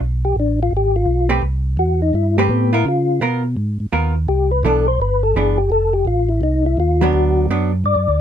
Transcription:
0.00 0.35 B1 medium
0.25 0.36 G4 medium
0.36 0.70 A1 medium
0.36 0.60 D4 medium
0.63 0.73 F4 medium
0.71 1.06 G#1 medium
0.77 0.96 G4 medium
0.96 1.28 F4 medium
1.06 1.41 B1 medium
1.29 1.41 A3 medium
1.29 1.41 C4 medium
1.29 1.41 G4 medium
1.29 1.42 B4 medium
1.42 1.77 C2 medium
1.77 2.12 E2 medium
1.77 2.01 F#4 medium
2.02 2.14 D#4 medium
2.13 2.48 G2 medium
2.13 2.37 E4 medium
2.38 2.50 G3 medium
2.38 2.71 A3 medium
2.38 2.71 C4 medium
2.38 2.71 G4 medium
2.38 2.72 B4 medium
2.49 2.84 A2 loud
2.49 2.72 B3 medium
2.73 2.84 B3 medium
2.73 2.86 E4 medium
2.73 2.84 F4 medium
2.73 2.85 A#4 medium
2.85 3.20 C#3 medium
2.85 3.20 F4 medium
3.21 3.56 B2 medium
3.21 3.42 B3 medium
3.21 3.42 F4 medium
3.21 3.42 A#4 medium
3.56 3.78 G#2 medium
3.80 3.86 G#2 soft
3.92 4.27 D#2 medium
3.92 4.13 B3 soft
3.92 4.13 F4 medium
3.92 4.13 A#4 soft
4.28 4.63 C2 medium
4.28 4.51 G4 medium
4.51 4.64 B4 loud
4.63 4.98 B1 medium
4.63 4.85 E3 medium
4.63 4.85 B3 medium
4.63 4.86 D4 medium
4.63 4.87 A4 medium
4.88 5.00 C5 medium
4.99 5.34 G1 medium
4.99 5.23 B4 medium
5.23 5.35 A4 loud
5.34 5.70 F#1 loud
5.34 5.57 E3 soft
5.34 5.57 B3 medium
5.34 5.57 D4 medium
5.34 5.58 G#4 medium
5.58 5.71 G4 medium
5.70 6.05 F1 medium
5.70 5.94 A4 loud
5.93 6.06 G4 medium
6.05 6.41 A1 medium
6.05 6.29 F4 medium
6.29 6.42 E4 medium
6.41 6.76 C2 medium
6.41 6.65 D#4 medium
6.66 6.78 E4 loud
6.77 7.12 D#2 loud
6.77 7.01 F4 medium
7.01 7.47 F#3 medium
7.01 7.48 B3 medium
7.01 7.48 D4 medium
7.01 7.46 F#4 loud
7.13 7.48 D2 medium
7.49 7.84 F#2 medium
7.49 7.71 F#3 medium
7.49 7.71 B3 medium
7.49 7.71 D4 medium
7.84 7.96 G2 medium
7.84 8.21 D5 medium
7.95 8.08 F#2 medium
8.08 8.19 D2 medium

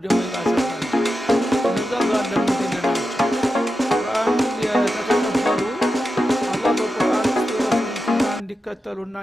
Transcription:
0.10 0.18 A#3 medium
0.10 0.18 C#4 medium
0.10 0.18 F4 medium
0.10 0.18 G#4 medium
0.10 kick loud
0.10 ride medium
0.34 ride medium
0.46 0.58 A#3 medium
0.46 0.58 C#4 medium
0.46 0.58 F4 medium
0.46 0.58 G#4 medium
0.57 snare loud
0.57 ride medium
0.70 ride soft
0.82 kick medium
0.82 ride medium
0.93 1.26 A#3 medium
0.93 1.26 C#4 medium
0.93 1.26 F4 medium
0.93 1.26 G#4 medium
1.05 ride medium
1.29 1.36 A#3 loud
1.29 1.37 C#4 medium
1.29 1.36 F4 medium
1.29 1.37 G#4 loud
1.29 snare soft
1.29 ride medium
1.41 snare soft
1.52 snare loud
1.52 ride medium
1.64 1.76 A#3 medium
1.64 1.77 C#4 medium
1.64 1.76 F4 medium
1.64 1.76 C#5 medium
1.64 ride soft
1.77 kick medium
1.77 ride medium
2.00 2.08 A#3 medium
2.00 2.08 C#4 medium
2.00 2.08 F4 medium
2.00 2.08 G#4 medium
2.00 ride medium
2.13 snare soft
2.24 ride medium
2.36 2.48 A#3 medium
2.36 2.48 C#4 medium
2.36 2.48 F4 medium
2.36 2.48 G#4 medium
2.36 kick medium
2.47 snare loud
2.47 ride medium
2.60 snare medium
2.72 kick loud
2.72 ride medium
2.84 3.17 A#3 medium
2.84 3.17 C#4 medium
2.84 3.17 F4 medium
2.84 3.17 G#4 medium
2.84 ride soft
2.95 ride medium
3.19 3.27 A#3 loud
3.19 3.27 C#4 medium
3.19 3.27 F4 medium
3.19 3.27 G#4 loud
3.19 kick medium
3.19 ride medium
3.32 snare soft
3.43 snare loud
3.43 ride medium
3.55 3.67 A#3 medium
3.55 3.67 C#4 medium
3.55 3.67 F4 medium
3.55 3.67 C#5 medium
3.67 ride medium
3.79 snare medium
3.91 3.98 B3 medium
3.91 3.98 D#4 medium
3.91 3.98 F#4 medium
3.91 3.98 G#4 medium
3.91 kick loud
3.91 ride medium
4.15 ride medium
4.27 4.39 B3 medium
4.27 4.39 D#4 medium
4.27 4.39 F#4 medium
4.27 4.39 G#4 medium
4.39 snare medium
4.39 ride medium
4.51 ride soft
4.62 kick loud
4.62 ride medium
4.75 5.07 B3 medium
4.75 5.07 D#4 medium
4.75 5.07 F#4 medium
4.75 5.07 G#4 medium
4.87 ride medium
5.10 5.17 B3 loud
5.10 5.17 D#4 medium
5.10 5.17 F#4 medium
5.10 5.17 G#4 loud
5.10 snare soft
5.10 ride medium
5.22 snare soft
5.34 snare loud
5.34 ride medium
5.46 5.58 B3 medium
5.46 5.58 D#4 medium
5.46 5.58 F#4 medium
5.46 5.58 C#5 medium
5.46 ride soft
5.58 kick medium
5.58 ride medium
5.81 5.89 B3 medium
5.81 5.89 D#4 medium
5.81 5.89 F#4 medium
5.81 5.89 G#4 medium
5.81 ride medium
5.94 snare soft
6.05 ride medium
6.17 6.29 B3 medium
6.17 6.29 D#4 medium
6.17 6.29 F#4 medium
6.17 6.29 G#4 medium
6.17 kick medium
6.29 snare loud
6.29 ride medium
6.42 snare medium
6.53 kick loud
6.53 ride medium
6.65 6.98 B3 medium
6.65 6.98 D#4 medium
6.65 6.98 F#4 medium
6.65 6.98 G#4 medium
6.65 ride soft
6.77 ride medium
7.00 7.33 B3 medium
7.00 7.33 D#4 medium
7.00 7.33 F#4 medium
7.00 7.33 C#5 loud
7.00 kick medium
7.00 ride medium
7.12 snare soft
7.24 snare loud
7.24 ride medium
7.36 7.44 B3 medium
7.36 7.44 D#4 medium
7.36 7.44 F#4 medium
7.36 7.44 G#4 medium
7.48 ride medium
7.59 snare soft
7.71 7.79 A#3 medium
7.71 7.79 C#4 medium
7.71 7.79 F4 medium
7.71 7.79 G#4 medium
7.71 kick loud
7.71 ride medium
7.96 ride medium
8.08 8.19 A#3 medium
8.08 8.20 C#4 medium
8.08 8.20 F4 medium
8.08 8.20 G#4 medium
8.20 snare loud
8.20 ride medium
8.31 ride soft

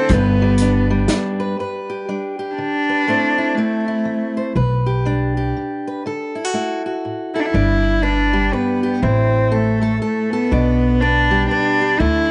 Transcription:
0.00 0.11 D3 medium
0.00 0.13 C4 medium
0.00 0.11 A4 medium
0.09 1.05 G1 medium
0.09 1.58 G2 medium
0.09 1.10 B3 medium
0.09 kick medium
0.09 closed hi-hat soft
0.14 1.39 B4 medium
0.42 0.89 G3 medium
0.58 1.08 D4 medium
0.58 closed hi-hat soft
0.90 2.07 G3 medium
1.08 1.56 D4 medium
1.08 snare medium
1.08 closed hi-hat soft
1.40 1.57 B4 medium
1.59 2.05 G2 soft
1.59 2.88 B4 soft
1.90 2.38 G4 soft
2.09 2.54 G3 soft
2.09 3.05 D4 soft
2.39 3.05 G4 soft
2.55 3.04 D3 soft
2.55 3.57 D4 medium
2.89 3.06 B4 soft
3.07 3.53 A2 medium
3.07 3.56 A3 soft
3.07 3.57 C4 soft
3.07 3.37 E4 soft
3.07 4.36 C5 soft
3.38 3.87 E4 soft
3.55 4.36 A3 medium
3.55 4.03 A3 medium
3.55 4.57 C4 soft
3.88 4.57 E4 soft
4.05 4.52 E3 soft
4.37 4.54 C5 soft
4.55 5.51 B1 medium
4.55 5.02 B2 medium
4.55 5.86 B4 soft
4.86 5.36 G4 soft
5.05 5.51 G3 soft
5.05 6.38 D4 soft
5.37 6.03 G4 soft
5.57 6.02 B2 soft
5.87 6.04 B4 soft
6.06 6.51 D3 medium
6.06 7.34 A4 soft
6.35 6.45 E4 soft
6.45 6.85 F#4 soft
6.54 7.00 A3 soft
6.54 7.51 E4 soft
6.86 7.52 F#4 soft
7.05 7.50 A2 soft
7.34 7.41 E4 medium
7.34 7.54 A4 soft
7.40 7.47 D4 medium
7.45 8.04 E4 medium
7.53 8.49 G1 medium
7.53 9.02 G2 medium
7.53 9.00 D4 soft
8.03 8.55 D4 medium
8.03 8.52 B4 medium
8.33 9.02 G3 medium
8.33 8.82 G4 soft
8.53 9.04 B3 medium
8.53 9.00 B4 soft
8.83 9.00 G4 soft
9.02 9.97 A1 medium
9.02 10.48 A2 medium
9.02 9.54 C4 medium
9.02 10.49 E4 soft
9.52 10.01 A3 medium
9.52 9.81 A4 medium
9.81 10.48 A3 soft
9.81 10.01 A4 medium
10.01 10.32 A3 medium
10.01 10.32 A4 medium
10.30 11.02 B3 medium
10.30 10.51 A4 medium
10.51 11.46 B1 medium
10.51 11.97 B2 medium
10.51 12.31 D4 soft
11.01 11.49 D4 medium
11.01 11.50 B4 medium
11.31 11.99 G3 medium
11.31 11.80 G4 soft
11.50 12.01 D4 medium
11.50 11.97 B4 medium
11.81 11.98 G4 medium
11.99 12.31 D2 medium
11.99 12.31 D3 medium
11.99 12.31 A3 soft
11.99 12.31 E4 medium

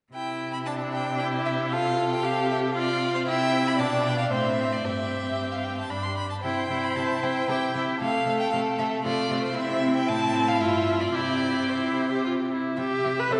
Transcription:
0.13 3.23 C3 soft
0.13 0.68 E4 soft
0.13 0.51 G5 medium
0.53 0.58 B5 medium
0.66 1.21 D4 soft
0.66 1.16 E4 soft
0.66 0.74 A5 medium
0.93 1.18 G5 medium
1.19 1.74 E4 soft
1.19 1.74 G4 soft
1.19 1.27 G5 medium
1.46 1.54 E5 medium
1.71 2.25 F4 soft
1.71 2.74 A4 medium
1.71 2.10 F5 medium
2.12 2.27 G5 medium
2.23 2.75 G4 medium
2.23 2.50 F5 medium
2.51 2.59 E5 medium
2.75 3.26 F4 medium
2.75 3.14 D5 medium
2.75 3.26 F5 medium
3.15 3.20 C5 medium
3.27 3.80 C3 medium
3.27 3.81 E4 medium
3.27 3.78 E5 medium
3.27 3.69 G5 medium
3.67 3.80 B5 medium
3.78 4.31 B2 medium
3.78 4.33 D4 medium
3.78 4.30 D5 medium
3.78 4.04 A5 medium
4.05 4.17 G5 medium
4.18 4.30 F5 medium
4.31 4.83 A2 medium
4.31 4.83 C4 soft
4.31 4.86 C5 medium
4.31 4.74 E5 medium
4.72 4.86 D5 medium
4.84 5.88 G2 soft
4.84 5.91 C4 soft
4.84 6.17 G4 soft
4.84 5.53 E5 medium
5.52 5.65 F5 soft
5.64 5.77 G5 soft
5.78 5.91 A5 soft
5.90 6.22 G2 soft
5.90 6.23 D4 soft
5.90 6.05 B5 medium
6.03 6.16 C6 medium
6.17 6.29 B5 medium
6.30 6.35 A5 soft
6.42 6.52 C3 soft
6.42 6.69 E4 soft
6.42 7.51 C5 medium
6.42 6.85 G5 medium
6.70 6.78 C3 soft
6.70 6.96 E4 soft
6.84 6.97 B5 medium
6.96 7.04 C3 soft
6.96 7.22 E4 soft
6.96 7.25 A5 medium
7.23 7.31 C3 soft
7.23 7.48 E4 soft
7.23 7.47 G5 medium
7.48 7.56 C3 soft
7.48 7.75 E4 soft
7.48 8.00 G4 soft
7.48 7.74 G5 medium
7.75 7.83 C3 soft
7.75 8.01 E4 soft
7.75 7.84 E5 medium
8.00 8.08 C3 soft
8.00 8.26 A3 soft
8.00 9.03 A4 medium
8.00 8.39 F5 medium
8.26 8.34 C3 soft
8.26 8.52 A3 soft
8.40 8.51 G5 medium
8.52 8.61 C3 soft
8.52 8.78 A3 soft
8.52 8.60 F5 medium
8.79 8.87 C3 soft
8.79 9.04 A3 soft
8.79 8.87 E5 medium
9.04 9.13 C3 medium
9.04 9.30 A3 medium
9.04 9.55 F4 medium
9.04 9.43 D5 medium
9.30 9.39 C3 medium
9.30 9.55 A3 soft
9.44 9.57 C5 medium
9.55 10.10 C3 medium
9.55 10.04 C4 medium
9.55 11.12 E4 medium
9.55 9.95 E5 medium
9.96 10.09 G5 medium
10.07 10.63 A2 medium
10.07 10.60 C4 medium
10.07 10.49 A5 medium
10.48 10.62 F5 medium
10.61 11.15 G2 medium
10.61 11.16 F4 medium
10.61 11.02 E5 medium
11.00 11.14 D5 medium
11.15 12.55 C3 soft
11.15 11.69 E4 soft
11.15 12.48 G4 soft
11.15 11.71 D5 medium
11.69 12.08 E4 soft
11.69 12.24 C5 medium
12.12 12.24 G4 soft
12.25 12.33 F4 soft
12.52 12.78 E4 soft
12.77 12.86 C3 medium
12.77 13.21 G4 medium
12.77 12.85 E5 soft
12.77 13.34 E5 soft
13.04 13.13 C3 soft
13.04 13.12 E5 soft
13.19 13.34 B4 medium
13.31 13.39 C3 soft
13.31 13.40 A4 medium
13.31 13.40 C5 soft
13.31 13.39 E5 soft

